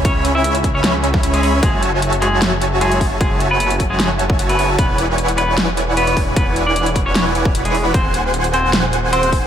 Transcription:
<<
  \new Staff \with { instrumentName = "Supersaw synth" } { \time 4/4 \key fis \minor \tempo 4 = 152 <cis' cis'' e'' gis'' b''>8. <cis' cis'' e'' gis'' b''>2~ <cis' cis'' e'' gis'' b''>16 <cis' cis'' e'' gis'' b''>8 <cis' cis'' e'' gis'' b''>8 | <fis' cis'' e'' gis'' a''>8. <fis' cis'' e'' gis'' a''>2~ <fis' cis'' e'' gis'' a''>16 <fis' cis'' e'' gis'' a''>8 <fis' cis'' e'' gis'' a''>8 | <fis' cis'' e'' gis'' a''>8. <fis' cis'' e'' gis'' a''>2~ <fis' cis'' e'' gis'' a''>16 <fis' cis'' e'' gis'' a''>8 <fis' cis'' e'' gis'' a''>8 | <e' b' cis'' d'' fis'' gis''>8. <e' b' cis'' d'' fis'' gis''>2~ <e' b' cis'' d'' fis'' gis''>16 <e' b' cis'' d'' fis'' cis'''>8 <e' b' cis'' d'' fis'' gis''>8 |
<e' b' cis'' d'' fis'' gis''>8. <e' b' cis'' d'' fis'' gis''>4.~ <e' b' cis'' d'' fis'' gis''>16 <e' b' cis'' d'' fis'' gis''>8 <e' b' cis'' d'' fis'' b''>4 | <bis' fis'' gis''>8. <bis' fis'' gis''>2~ <bis' fis'' gis''>16 <bis' fis'' bis''>8 <bis' fis'' gis''>8 | }
  \new Staff \with { instrumentName = "Clean electric guitar" } { \time 4/4 \key fis \minor <cis' cis''>8 r16 <e' e''>8 r8 <cis' cis''>8 r4 <gis gis'>8 r16 | <gis gis'>8 r4 <gis gis'>8 r4 <gis gis'>8 r8 | <gis gis'>8 r16 <b b'>8 r8 <gis gis'>8 r4 <b b'>8 r16 | <b b'>8 r4 <b b'>8 r4 <b b'>8 r8 |
<b b'>8 r16 <d' d''>8 r8 <cis' cis''>8 r4 <gis gis'>8 r16 | <bis bis'>8 r4 <bis bis'>8 r4 <bis bis'>8 r8 | }
  \new Staff \with { instrumentName = "Detuned saw bass" } { \clef bass \time 4/4 \key fis \minor cis,1 | fis,,1~ | fis,,1 | e,,1~ |
e,,1 | dis,,1 | }
  \new DrumStaff \with { instrumentName = "Drums" } \drummode { \time 4/4 <hh bd>8 hh8 hh16 hh16 <hh bd>8 <hh sn>8 hh16 <bd sn>16 hh16 hh16 hho8 | <hh bd>8 hh8 hh16 hh16 hh8 <hh sn>8 hh8 hh16 hh16 <hho bd>8 | <hh bd>8 hh8 hh16 hh16 <hh bd>8 <hh sn>8 hh16 bd16 hh16 hh16 hho8 | <hh bd>8 hh8 hh16 hh16 hh8 <hh sn>8 hh8 hh16 hh16 <hho bd>8 |
<hh bd>8 hh8 hh16 hh16 <hh bd>8 <hh sn>8 hh16 bd16 hh16 hh16 hho8 | <hh bd>8 hh8 hh16 hh16 hh8 <hh sn>8 hh8 hh16 hh16 <hho bd>8 | }
>>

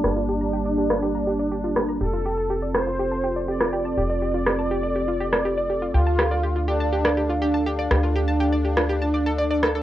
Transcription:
<<
  \new Staff \with { instrumentName = "Synth pluck" } { \time 4/4 \key f \mixolydian \tempo 4 = 122 g'16 f'16 g'16 bes''16 g'16 d''16 g'16 f'16 g'16 bes''16 g'16 d''16 g'16 f'16 g'16 bes''16 | g'16 f'16 g'16 a''16 g'16 d''16 g'16 f'16 g'16 a''16 g'16 d''16 g'16 f'16 g'16 a''16 | g'16 d''16 g'16 f'16 g'16 a''16 g'16 d''16 g'16 f'16 g'16 a''16 g'16 d''16 g'16 f'16 | g'16 a''16 g'16 d''16 g'16 f'16 g'16 a''16 g'16 d''16 g'16 f'16 g'16 a''16 g'16 d''16 |
g'16 f'16 g'16 a''16 g'16 d''16 g'16 f'16 g'16 a''16 d''16 a'16 d''16 d''16 a'16 a'16 | }
  \new Staff \with { instrumentName = "Supersaw synth" } { \time 4/4 \key f \mixolydian d'1 | a'4. c''4. d''4~ | d''1 | f'4. d'4. d'4~ |
d'1 | }
  \new Staff \with { instrumentName = "Analog synth pad" } { \time 4/4 \key f \mixolydian <g bes d' g'>1 | <c' f' a'>1~ | <c' f' a'>1 | <d' d'' f''>1~ |
<d' d'' f''>1 | }
  \new Staff \with { instrumentName = "Analog synth bass" } { \clef bass \time 4/4 \key f \mixolydian g,,1 | f,,1 | f,,1 | d,1 |
d,1 | }
  \new DrumStaff \with { instrumentName = "Drums" } \drummode { \time 4/4 ss4 r8. ss16 r4 r8 ss8 | r4 r8 ss8 r4 r16 ss8. | r4 ss4 r8. ss16 r4 | r8 ss8 r4 r16 ss8. r4 |
ss4 r8. ss16 r4 r8 ss8 | }
>>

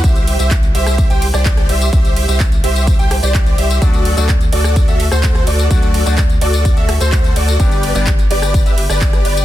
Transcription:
<<
  \new Staff \with { instrumentName = "Grand piano" } { \time 4/4 \key c \lydian \tempo 4 = 127 e''8. e''16 r8 e''8. g''16 r16 d''8. e''8 | e''8. e''16 r8 e''8. g''16 r16 d''8. e''8 | d''8. d''16 r8 d''8. e''16 r16 c''8. d''8 | d''8. d''16 r8 d''8. e''16 r16 c''8. d''8 |
d''8. d''16 r8 d''8. e''16 r16 d''8. d''8 | }
  \new Staff \with { instrumentName = "Supersaw synth" } { \time 4/4 \key c \lydian <g' c'' e''>8. <g' c'' e''>16 r8 <g' c'' e''>8. <g' c'' g''>16 r16 <g' c'' d''>8. <g' c'' e''>8 | <g' c'' e''>8. <g' c'' e''>16 r8 <g' c'' e''>8. <g' c'' g''>16 r16 <g' c'' d''>8. <g' c'' e''>8 | <fis' a' d''>8. <fis' a' d''>16 r8 <fis' a' d''>8. <fis' a' e''>16 r16 <fis' a' c''>8. <fis' a' d''>8 | <fis' a' d''>8. <fis' a' d''>16 r8 <fis' a' d''>8. <fis' a' e''>16 r16 <fis' a' c''>8. <fis' a' d''>8 |
<g' b' d''>8. <g' b' d''>16 r8 <g' b' d''>8. <g' b' e''>16 r16 <g' b' d''>8. <g' b' d''>8 | }
  \new Staff \with { instrumentName = "Clean electric guitar" } { \time 4/4 \key c \lydian r1 | r1 | <fis a d' fis'>8. <fis a d' fis'>16 r2. | <fis a d' fis'>8. <fis a d' fis'>16 r2. |
<g, g b d' g'>8. <g, g b d' g'>16 r2. | }
  \new Staff \with { instrumentName = "Sub bass" } { \clef bass \time 4/4 \key c \lydian c,8. c,8. c,8. c,8 c,8. c,8 | c,8. c,8. c,8. c,8 c,8. c,8 | d,8. d,8. d,8. d,8 d,8. d,8 | d,8. d,8. d,8. d,8 d,8. d,8 |
g,,8. g,,8. g,,8. g,,8 g,,8. g,,8 | }
  \new DrumStaff \with { instrumentName = "Drums" } \drummode { \time 4/4 <hh bd cymr tamb>16 <hh tamb>16 <hho cymr>16 <hh tamb>16 <hc hh bd cymr tamb>16 <hh tamb>16 <hho cymr>16 <hh ss tamb>16 <hh bd cymr tamb>16 <hh tamb>16 <hho cymr>16 <hh ss tamb>16 <hc hh bd cymr tamb>16 <hh ss tamb>16 <hho cymr>16 <hh tamb>16 | <hh bd cymr tamb>16 <hh tamb>16 <hho cymr>16 <hh tamb>16 <hc hh bd cymr tamb>16 <hh tamb>16 <hho cymr>16 <hh tamb>16 <hh bd cymr tamb>16 <hh tamb>16 <hho cymr ss>16 <hh tamb>16 <hc hh bd cymr tamb>16 <hh tamb>16 <hho cymr>16 <hh tamb>16 | <hh bd cymr tamb>16 <hh tamb>16 <hho cymr>16 <hh tamb>16 <hc hh bd cymr tamb>16 <hh tamb>16 <hho cymr>16 <hh ss tamb>16 <hh bd cymr tamb>16 <hh tamb>16 <hho cymr>16 <hh ss tamb>16 <hc hh bd cymr tamb>16 <hh ss tamb>16 <hho cymr>16 <hh tamb>16 | <hh bd cymr tamb>16 <hh tamb>16 <hho cymr>16 <hh tamb>16 <hc hh bd cymr tamb>16 <hh tamb>16 <hho cymr>16 <hh tamb>16 <hh bd cymr tamb>16 <hh tamb>16 <hho cymr ss>16 <hh tamb>16 <hc hh bd cymr tamb>16 <hh tamb>16 <hho cymr>16 tamb16 |
<hh bd cymr tamb>16 <hh tamb>16 <hho cymr>16 <hh tamb>16 <hc hh bd cymr tamb>16 <hh tamb>16 <hho cymr>16 <hh ss tamb>16 <hh bd cymr tamb>16 <hh tamb>16 <hho cymr>16 <ss tamb>16 <hc hh bd cymr tamb>16 <hh ss tamb>16 <hho cymr>16 <hh tamb>16 | }
>>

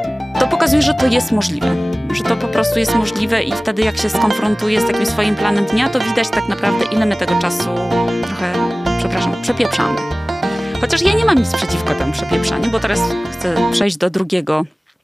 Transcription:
<<
  \new Staff \with { instrumentName = "Resonator guitar played with a steel bar" } { \time 4/4 \key bes \major \tempo 4 = 191 e''8 g''8 a''8 f''8 e''8 f''8 g''8 a''8~ | a''4 r4. f'8 a'8 c''8 | d''8 c''8 bes'8 a'8 bes'4 r4 | r1 |
r1 | r1 | r1 | r1 |
r1 | r1 | r1 | }
  \new Staff \with { instrumentName = "Mandolin" } { \time 4/4 \key bes \major r4 <c' e' c'' g''>8 r4. <c' e' c'' g''>8 r8 | r4 <c' f' c'' a''>8 r4. <c' f' c'' a''>8 r8 | r4 <bes f' d'' bes''>8 r4. <bes f' d'' bes''>8 r8 | r4 <bes g' ees'' bes''>8 r4. <bes g' ees'' bes''>8 r8 |
r4 <bes g' ees'' bes''>8 r4. <bes g' ees'' bes''>8 r8 | r4 <bes f' d'' bes''>8 r4. <bes f' d'' bes''>8 r8 | r4 <bes f' d'' bes''>8 r4. <bes f' d'' bes''>8 r8 | r4 <bes f' d'' bes''>8 r4. <bes f' d'' bes''>8 r8 |
r4 <bes g' ees'' bes''>8 r4. <bes g' ees'' bes''>8 r8 | r4 <c' f' c'' a''>8 r4. <c' f' c'' a''>8 r8 | r4 <bes f' d'' bes''>8 r4. <bes f' d'' bes''>8 r8 | }
  \new Staff \with { instrumentName = "Five-string banjo" } { \time 4/4 \key bes \major << { r4 <c' e' g'>8 r4. <c' e' g'>8 r8 | r4 <c' f'>8 r4. <c' f'>8 r8 | r4 <bes d' f'>8 r4. <bes d' f'>8 r8 | bes'4 d''8 c''4. bes'8 g'8 |
r2 r8 f'8 g'4 | bes'4. d''4. bes'4 | g'4. f'8 d'4 g'4 | f'4 g'8 r4 d''16 c''8. bes'8~ |
bes'8 f'8 g'4 bes'4. r8 | r8 c''16 a'8. g'4 f'8 a'4 | bes'4. r2 r8 | } \\ { r1 | r1 | r1 | r8 g'4. bes8 bes'4. |
bes8 g'8 ees'8 bes'8 g'4. ees'8 | r8 d'8 f'4 f'8 bes'4 f'8~ | f'8 f'8 bes4. bes'4 bes8~ | bes8 f'4 f'8 bes4 f'4 |
g4. g'4 bes'8 g'8 bes8 | c'4 f'4 f'4. f'8 | r8 d'8 f'8 bes8 f'8 bes'8 bes8 f'8 | } >> }
  \new Staff \with { instrumentName = "Steel-string acoustic guitar" } { \time 4/4 \key bes \major << { r4 <e g c' e'>4 r4 <e g c' e'>4 | r4 <f a c' f'>4 r4 <f a c' f'>4 | r4 <f bes d' f'>4 r2 | r4 <g bes ees' g'>4 r4 <g bes ees' g'>4 |
r4 <g bes ees' g'>4 r2 | r4 <f bes d' f'>8 f'8 r4 <f bes d' f'>8 <d' f'>8 | r4 <f bes d' f'>4 r4 <f bes d' f'>8 <d' f'>8 | r4 <f bes d' f'>8 <d' f'>8 r2 |
r4 <g bes ees' g'>4 r2 | r4 <f a c' f'>4 r4 <f a c' f'>4 | r4 <f bes d' f'>8 <d' f'>8 r4 <f bes d' f'>4 | } \\ { c2 g,2 | f,2 c2 | bes,2 c4 d4 | ees2 bes,2 |
ees2 d4 a,4 | bes,2 f,2 | bes,2 f,2 | bes,2 c4 d4 |
ees2 a,4 g,4 | f,2 c2 | bes,2 f,2 | } >> }
  \new Staff \with { instrumentName = "Upright bass" } { \clef bass \time 4/4 \key bes \major c,2 d,4 e,4 | f,4 ees,4 d,4 c,4 | bes,,2 f,,2 | ees,2 bes,,2 |
ees,2 bes,,2 | bes,,2 f,,2 | bes,,2 f,,2 | bes,,2 f,,2 |
ees,4 c,4 d,4 ees,4 | f,4 ees,4 d,4 c,4 | bes,,2 f,,2 | }
>>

